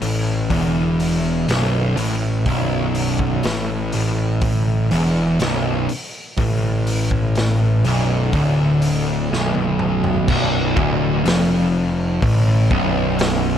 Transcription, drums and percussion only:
0.02 open hi-hat medium
0.50 kick loud
0.50 open hi-hat medium
1.00 open hi-hat medium
1.49 snare loud
1.49 open hi-hat medium
1.97 open hi-hat medium
2.46 kick loud
2.46 open hi-hat medium
2.95 open hi-hat medium
3.19 kick medium
3.43 snare medium
3.43 open hi-hat medium
3.92 open hi-hat medium
4.42 kick loud
4.42 open hi-hat medium
4.91 open hi-hat medium
5.40 snare loud
5.40 open hi-hat medium
5.89 open hi-hat medium
6.37 kick loud
6.37 open hi-hat medium
6.87 open hi-hat medium
7.11 kick medium
7.35 snare medium
7.35 open hi-hat medium
7.85 open hi-hat soft
8.33 kick loud
8.33 open hi-hat medium
8.82 open hi-hat medium
9.33 snare medium
9.55 high tom medium
9.79 mid tom medium
10.04 floor tom medium
10.28 kick loud
10.28 crash loud
10.77 kick loud
11.26 snare loud
11.26 open hi-hat medium
12.22 kick loud
12.22 open hi-hat medium
12.71 kick loud
13.19 snare loud
13.19 open hi-hat medium

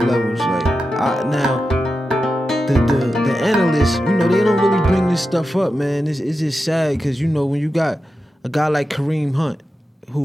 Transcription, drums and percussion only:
0.00 calabash click soft
0.65 calabash thump medium
0.80 calabash click soft
1.45 calabash click medium
1.59 calabash click soft
1.71 calabash thump medium
1.71 calabash click soft
2.11 calabash click soft
2.75 calabash thump medium
2.75 calabash click soft
2.90 calabash click soft
3.54 calabash click medium
3.81 calabash thump medium
3.95 calabash click soft
4.21 calabash click soft
4.85 calabash thump medium

